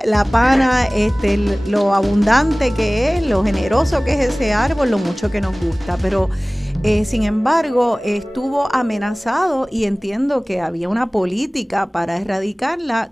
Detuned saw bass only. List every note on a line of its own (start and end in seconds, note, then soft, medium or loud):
0.14 0.51 B1 loud
0.52 0.62 F#1 medium
0.71 1.10 F#1 loud
1.09 1.64 B1 loud
2.03 2.12 A1 medium
2.22 2.39 E1 loud
2.41 3.06 A1 loud
3.08 3.15 A1 medium
3.16 3.53 F#1 loud
3.54 3.63 C#2 medium
3.73 4.12 C#2 loud
4.11 4.66 F#1 loud
6.18 7.27 F#1 loud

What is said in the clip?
la pana, este, lo abundante que es, lo generoso que es ese árbol, lo mucho que nos gusta. Pero, eh, sin embargo, estuvo amenazado y entiendo que había una política para erradicarla,